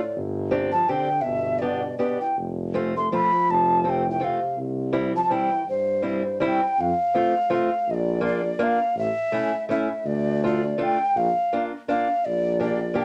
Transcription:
Already playing: A2 D5
0.16 G1
0.51 C4 D4 G4
0.72 F3 A5
0.88 D3 C4 D4 G4 G5
1.21 B2 E5
1.25 G1
1.59 B2 B3 D4 G4 D5
1.98 B2 B3 D4 G4 D5
2.20 E3 G5
2.36 F1
2.74 A3 C4 F4
2.95 A3 C6
3.11 F3 A3 C4 F4 B5
3.48 F1 F3 A5
3.84 C3 A3 C4 F4
3.89 G5
4.05 E3
4.10 G5
4.20 C3 A3 C4 F4
4.24 F5
4.57 C2
4.93 G3 C4 E4
5.12 F3 A5
5.23 F3 A5
5.30 E3 G3 C4 E4 G5
5.67 G2 C5
6.02 G3 C4 E4
6.40 G3 C4 E4
6.47 G5
6.78 F2 F5
7.14 A3 C4 F4
7.50 A3 C4 F4 F5
7.88 A#1 D#5
7.94 D5
8.21 A#3 D4 F4
8.26 D5
8.59 A#3 D4 F4
8.63 F5
8.95 A1 E5
9.32 A3 C#4 E4
9.69 A3 C#4 E4 E5
10.05 D2 D5
10.43 A3 D4 F4 D5
10.78 A3 D4 F4
10.83 G5
11.15 A#1 F5
11.53 A#3 D4 F4
11.88 A#3 D4 F4 F5
12.25 A#1 D5
12.60 A#3 D4 G4 D5
12.94 A#3 D4 G4
13.00 G5

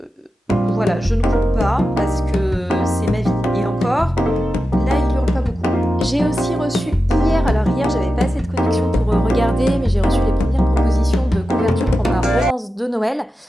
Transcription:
0.49 A#1 G3 C4 D4 F4, high bongo, high conga
0.69 high bongo, high conga
0.87 high bongo, high conga
1.05 F1, high conga
1.23 A#3 C4 D#4 G4, high bongo, high conga
1.32 A#3 C4 D#4 A#4
1.42 high bongo, high conga
1.60 C2, high bongo, low bongo, high conga
1.78 A#3 C4 D#4 F4, high bongo, high conga
1.96 A#3 D4 D#4 G4, high bongo, high conga
2.15 high bongo, high conga
2.34 high bongo, high conga
2.52 F2, high conga
2.70 A#3 C4 D#4 G4, high bongo, high conga
2.79 A#3 C4 D#4 G4
2.89 high bongo, high conga
3.07 A#1, high bongo, low bongo, high conga
3.25 A#3 C4 D#4 G4, high bongo, high conga
3.44 C4 D4 F4 G4, high bongo, high conga
3.63 high bongo, high conga
3.81 high bongo, high conga
3.99 F1, high conga
4.17 A#3 C4 D#4 G4, high bongo, high conga
4.26 A#3 C4 D#4 A4
4.36 high bongo, high conga
4.54 C2, high bongo, low bongo, high conga
4.72 A#3 C4 D#4 G4, high bongo, high conga
4.90 A#3 D4 D#4 G4, high bongo, high conga
5.10 high bongo, high conga
5.28 high bongo, high conga
5.46 F2, high conga
5.63 A#3 C4 D#4 G4, high bongo, high conga
5.73 A#3 C4 D#4 F4
5.83 high bongo, high conga
6.01 A#1, high bongo, low bongo, high conga
6.19 A#3 C4 D#4 G4, high bongo, high conga
6.37 C4 D4 F4 G4, high bongo, high conga
6.56 high bongo, high conga
6.75 high bongo, high conga
6.92 F1, high conga
7.10 A#3 C4 D#4 G4, high bongo, high conga
7.20 A#3 C4 D#4 G4
7.30 high bongo, high conga
7.47 C2, high bongo, low bongo, high conga
7.65 A#3 C4 D#4 G4, high bongo, high conga
7.84 A#3 D4 D#4 G4, high bongo
8.03 high bongo, high conga
8.21 high bongo, high conga
8.39 F2, high conga
8.57 A#3 C4 D#4 G4, high bongo, high conga
8.66 A#3 C4 D#4 A4
8.76 high bongo, high conga
8.94 A#1, high bongo, low bongo, high conga
9.12 A#3 C4 D#4 G4, high bongo, high conga
9.30 C4 D4 F4 G4, high bongo, high conga
9.49 high bongo, high conga
9.67 high bongo, high conga
9.85 F1, high conga
10.04 A#3 C4 D#4 G4, high bongo, high conga
10.13 A#3 C4 D#4 G4
10.22 high bongo, high conga
10.40 C2, high bongo, low bongo, high conga
10.58 A#3 C4 D#4 G4, high bongo, high conga
10.76 A#3 D4 D#4 G4, high bongo, high conga
10.95 high bongo, high conga
11.13 high bongo, high conga
11.31 F2, high conga
11.50 A#3 C4 D#4 G4, high bongo
11.59 A#3 C4 D#4 A4
11.68 high bongo, low conga
11.81 low bongo
11.86 A#1, low conga
11.93 low bongo
12.05 A#3 C4 D#4 F4, low bongo, low conga
12.23 A#3 C4 D4 F4 G4 D5, high bongo, high conga, maracas
12.41 D4 F5, high bongo, high conga, maracas

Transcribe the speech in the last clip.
voilà, je ne coupe pas parce que c'est ma vie. Et encore, là, il hurle pas beaucoup. J'ai aussi reçu hier, alors hier j'avais pas assez de connexion pour euh, regarder, mais j'ai reçu les premières propositions de couverture pour ma romance de Noël,